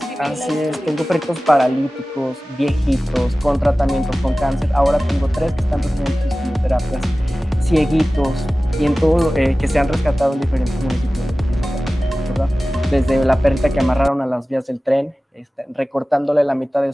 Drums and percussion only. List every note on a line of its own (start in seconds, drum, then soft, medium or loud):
0.02 snare medium
0.02 open hi-hat loud
0.02 high woodblock medium
0.16 closed hi-hat medium
0.26 kick loud
0.26 snare medium
0.26 closed hi-hat medium
0.50 snare medium
0.50 open hi-hat loud
0.50 high woodblock medium
0.64 closed hi-hat medium
0.74 kick loud
0.74 snare medium
0.74 closed hi-hat soft
0.89 snare medium
0.99 snare medium
0.99 open hi-hat loud
1.13 snare medium
1.13 closed hi-hat medium
1.13 high woodblock medium
1.23 kick loud
1.23 snare loud
1.23 closed hi-hat medium
1.37 snare medium
1.47 snare medium
1.47 open hi-hat loud
1.47 high woodblock medium
1.61 snare medium
1.61 closed hi-hat medium
2.68 kick loud
2.68 crash loud
2.68 ride medium
2.68 shaker soft
2.82 closed hi-hat medium
2.92 open hi-hat loud
2.92 ride medium
2.92 shaker medium
3.06 closed hi-hat medium
3.06 shaker soft
3.16 kick loud
3.16 snare loud
3.16 ride medium
3.16 shaker soft
3.31 closed hi-hat soft
3.41 open hi-hat loud
3.41 ride medium
3.41 shaker medium
3.55 kick medium
3.55 closed hi-hat medium
3.55 shaker soft
3.65 kick loud
3.65 ride medium
3.65 shaker soft
3.79 closed hi-hat soft
3.79 ride soft
3.89 snare soft
3.89 open hi-hat loud
3.89 ride medium
3.89 high woodblock medium
3.89 shaker medium
4.03 closed hi-hat medium
4.03 shaker soft
4.13 kick loud
4.13 snare loud
4.13 ride medium
4.13 shaker soft
4.27 closed hi-hat medium
4.27 ride soft
4.37 open hi-hat loud
4.37 ride medium
4.37 high woodblock medium
4.37 shaker medium
4.52 closed hi-hat medium
4.52 ride soft
4.52 shaker soft
4.62 kick loud
4.62 ride medium
4.62 shaker soft
4.76 closed hi-hat medium
4.86 open hi-hat loud
4.86 ride medium
4.86 shaker medium
5.00 snare soft
5.00 closed hi-hat medium
5.00 high woodblock medium
5.00 shaker soft
5.10 kick loud
5.10 snare loud
5.10 ride medium
5.10 shaker soft
5.24 closed hi-hat soft
5.34 open hi-hat loud
5.34 ride medium
5.34 high woodblock medium
5.34 shaker medium
5.48 kick medium
5.48 closed hi-hat medium
5.48 shaker soft
5.58 kick loud
5.58 ride medium
5.58 shaker soft
5.73 kick medium
5.73 closed hi-hat soft
5.83 open hi-hat loud
5.83 ride medium
5.83 shaker medium
5.97 closed hi-hat medium
5.97 shaker soft
6.07 kick loud
6.07 snare loud
6.07 ride medium
6.07 shaker soft
6.21 snare soft
6.21 closed hi-hat medium
6.31 snare medium
6.31 open hi-hat loud
6.31 ride medium
6.31 shaker medium
6.45 snare soft
6.45 closed hi-hat medium
6.45 shaker soft
6.55 kick loud
6.55 ride medium
6.55 shaker soft
6.69 closed hi-hat medium
6.79 open hi-hat loud
6.79 ride medium
6.79 shaker medium
6.94 closed hi-hat medium
6.94 shaker soft
7.03 kick loud
7.03 snare loud
7.03 ride medium
7.03 shaker soft
7.18 closed hi-hat soft
7.28 open hi-hat loud
7.28 ride medium
7.28 shaker medium
7.42 kick medium
7.42 closed hi-hat medium
7.42 shaker soft
7.52 kick loud
7.52 ride medium
7.52 shaker soft
7.66 closed hi-hat soft
7.66 ride soft
7.76 snare soft
7.76 open hi-hat loud
7.76 ride medium
7.76 high woodblock medium
7.76 shaker medium
7.90 closed hi-hat medium
7.90 shaker soft
8.00 kick loud
8.00 snare loud
8.00 ride medium
8.00 shaker soft
8.15 closed hi-hat medium
8.15 ride soft
8.24 open hi-hat loud
8.24 ride medium
8.24 high woodblock medium
8.24 shaker medium
8.39 closed hi-hat medium
8.39 ride soft
8.39 shaker soft
8.49 kick loud
8.49 ride medium
8.49 shaker soft
8.63 closed hi-hat medium
8.73 open hi-hat loud
8.73 ride medium
8.73 shaker medium
8.87 snare soft
8.87 closed hi-hat medium
8.87 high woodblock medium
8.87 shaker soft
8.97 kick loud
8.97 snare loud
8.97 ride medium
8.97 shaker soft
9.11 closed hi-hat soft
9.21 open hi-hat loud
9.21 ride medium
9.21 high woodblock medium
9.21 shaker medium
9.36 kick medium
9.36 closed hi-hat medium
9.36 shaker soft
9.45 kick loud
9.45 ride medium
9.45 shaker soft
9.60 kick medium
9.60 closed hi-hat soft
9.60 shaker soft
9.70 open hi-hat loud
9.70 ride medium
9.70 shaker medium
9.84 closed hi-hat medium
9.84 shaker soft
9.94 kick loud
9.94 snare loud
9.94 ride medium
9.94 shaker soft
10.08 snare soft
10.08 closed hi-hat soft
10.18 snare medium
10.18 open hi-hat loud
10.18 ride medium
10.18 shaker medium
10.32 snare soft
10.32 closed hi-hat medium
10.32 shaker soft
10.42 kick loud
10.42 ride medium
10.42 shaker soft
10.56 closed hi-hat medium
10.66 open hi-hat loud
10.66 ride medium
10.66 shaker medium
10.81 closed hi-hat medium
10.81 shaker soft
10.91 kick loud
10.91 snare loud
10.91 ride medium
10.91 shaker soft
11.05 closed hi-hat soft
11.15 open hi-hat loud
11.15 ride medium
11.15 shaker medium
11.29 kick medium
11.29 closed hi-hat medium
11.29 shaker soft
11.39 kick loud
11.39 ride medium
11.39 shaker soft
11.53 closed hi-hat soft
11.53 ride soft
11.63 snare soft
11.63 open hi-hat loud
11.63 ride medium
11.63 high woodblock medium
11.63 shaker medium
11.77 closed hi-hat medium
11.77 shaker soft
11.87 kick loud
11.87 snare loud
11.87 ride medium
11.87 shaker soft
12.02 closed hi-hat soft
12.02 ride soft
12.11 open hi-hat loud
12.11 ride medium
12.11 high woodblock medium
12.11 shaker medium
12.26 closed hi-hat medium
12.26 ride soft
12.26 shaker soft
12.36 kick loud
12.36 ride medium
12.36 shaker soft
12.50 closed hi-hat medium
12.60 open hi-hat loud
12.60 ride medium
12.60 shaker medium
12.74 snare soft
12.74 closed hi-hat medium
12.74 high woodblock medium
12.74 shaker soft
12.84 kick loud
12.84 snare loud
12.84 ride medium
12.84 shaker soft
12.98 closed hi-hat soft
13.08 open hi-hat loud
13.08 ride medium
13.08 high woodblock medium
13.08 shaker medium
13.23 kick medium
13.23 closed hi-hat medium
13.23 shaker soft
13.33 kick loud
13.33 ride medium
13.33 shaker soft
13.47 kick medium
13.47 closed hi-hat soft
13.57 open hi-hat loud
13.57 ride medium
13.57 shaker medium
13.71 closed hi-hat medium
13.71 shaker soft
13.81 kick loud
13.81 snare loud
13.81 ride medium
13.81 shaker soft
13.95 snare soft
13.95 closed hi-hat medium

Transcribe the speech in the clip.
así es, tengo perritos paralíticos, viejitos, con tratamientos con cáncer. Ahora tengo tres que están recibiendo sus quimioterapias, cieguitos, y en todo eh, que se han rescatado en diferentes municipios de aquí de Zacatecas, ¿verdad? Desde la perrita que amarraron a las vías del tren, este, recortándole la mitad de